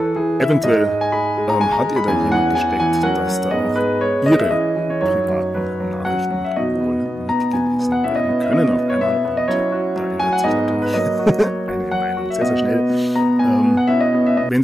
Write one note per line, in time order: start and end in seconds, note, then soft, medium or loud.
0.00 0.14 E3 soft
0.00 0.61 E4 soft
0.00 0.14 G#4 soft
0.00 0.17 A4 medium
0.16 0.39 E3 medium
0.16 0.41 G#4 medium
0.40 0.64 E3 soft
0.40 0.64 E5 medium
0.63 0.88 G#2 soft
0.63 0.87 G#3 medium
0.63 2.04 D#4 soft
0.63 2.04 G#4 soft
0.63 1.00 D#5 medium
0.88 1.11 G#3 soft
1.01 1.13 G#5 medium
1.12 1.36 G#3 medium
1.12 1.49 B5 medium
1.37 1.60 G#3 medium
1.49 1.61 A#5 medium
1.61 1.83 G#3 medium
1.61 1.73 G#5 medium
1.72 1.96 A#5 medium
1.84 2.08 G#3 medium
1.96 2.08 B5 medium
2.08 2.31 E2 medium
2.08 2.31 E3 medium
2.08 3.00 C#4 soft
2.08 3.00 G#4 soft
2.08 2.32 G#5 medium
2.32 2.54 E3 medium
2.32 2.56 F#5 medium
2.55 2.78 E3 soft
2.55 2.78 G#5 medium
2.80 3.03 E3 medium
2.80 3.04 G#5 medium
3.03 3.26 F#3 medium
3.03 3.48 C#4 soft
3.03 3.48 A#4 soft
3.03 3.27 F#5 medium
3.28 3.51 F#3 medium
3.51 3.75 G#2 medium
3.51 3.75 G#3 soft
3.51 4.46 B3 soft
3.51 4.46 G#4 soft
3.51 3.76 D#5 medium
3.76 4.00 G#3 soft
3.76 4.00 B4 medium
4.01 4.25 G#3 soft
4.01 4.26 C#5 medium
4.26 4.50 G#3 medium
4.26 4.38 D#5 medium
4.39 4.51 E5 medium
4.51 4.75 E3 medium
4.51 4.98 C#4 soft
4.51 4.99 G#4 soft
4.51 4.89 D#5 medium
4.76 5.01 E3 medium
4.90 4.99 C#5 medium
5.01 5.27 F#2 soft
5.01 5.27 F#3 soft
5.01 6.02 D#4 soft
5.01 6.01 F#4 soft
5.01 5.54 C#5 medium
5.28 5.53 F#3 soft
5.54 5.78 F#3 soft
5.54 6.06 B4 soft
5.80 6.04 F#3 soft
6.05 6.29 F#3 medium
6.05 6.53 C#4 soft
6.05 6.53 F#4 soft
6.05 6.44 F#5 medium
6.31 6.56 F#3 soft
6.44 6.57 E5 medium
6.56 7.04 B2 soft
6.56 7.99 D#4 soft
6.56 7.99 F#4 soft
6.56 7.30 D#5 medium
6.81 7.28 B3 soft
7.05 7.52 B2 soft
7.29 7.78 B3 soft
7.29 7.54 A#5 medium
7.53 8.01 B2 soft
7.53 7.90 G#5 medium
7.79 8.03 B3 soft
7.92 8.04 F#5 medium
8.04 8.52 B2 soft
8.04 9.43 C#4 soft
8.04 9.43 E4 soft
8.04 8.16 E5 medium
8.15 8.39 D#5 medium
8.29 8.76 B3 soft
8.42 8.52 E5 medium
8.53 9.00 B2 soft
8.53 8.88 D#5 medium
8.77 9.23 B3 soft
8.90 9.00 C#5 medium
9.01 9.46 B2 medium
9.01 9.36 E5 medium
9.25 9.47 B3 medium
9.37 9.48 D#5 medium
9.48 9.94 F#3 soft
9.48 10.40 C#4 soft
9.48 10.40 E4 soft
9.48 10.19 C#5 medium
9.72 10.18 F#4 medium
9.96 10.42 F#3 medium
10.19 10.43 F#4 medium
10.19 10.31 G#5 medium
10.32 10.44 F#5 medium
10.44 10.92 G#2 medium
10.44 10.90 B3 soft
10.44 10.90 D#4 soft
10.44 10.81 D#5 medium
10.69 10.93 G#3 soft
10.82 10.94 B4 medium
10.93 11.42 F#3 medium
10.93 12.38 A#3 soft
10.93 11.18 F#4 soft
10.93 11.43 D#5 medium
11.19 11.66 F#4 soft
11.43 11.91 F#3 soft
11.43 11.92 C#5 soft
11.68 12.15 F#4 soft
11.91 12.40 F#3 soft
11.91 12.29 F#5 medium
12.17 12.41 F#4 soft
12.30 12.42 E5 medium
12.41 12.88 B2 medium
12.41 12.64 B3 soft
12.41 13.85 F#4 soft
12.41 13.15 D#5 medium
12.66 13.14 B3 soft
12.90 13.39 B2 soft
13.15 13.63 B3 medium
13.15 13.40 A#5 medium
13.39 13.87 B2 soft
13.39 13.76 G#5 medium
13.65 13.88 B3 soft
13.77 13.89 F#5 medium
13.87 14.36 B2 medium
13.87 14.49 C#4 soft
13.87 14.49 E4 soft
13.87 14.00 E5 medium
14.00 14.25 D#5 medium
14.14 14.49 B3 medium
14.26 14.38 E5 medium
14.37 14.49 B2 medium
14.37 14.49 D#5 medium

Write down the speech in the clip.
Eventuell ähm, hat ihr da jemand gesteckt, dass da auch ihre privaten Nachrichten wohl mitgelesen werden können auf einmal. Und ja, da ändert sich natürlich eine Meinung sehr, sehr schnell. Ähm, wenn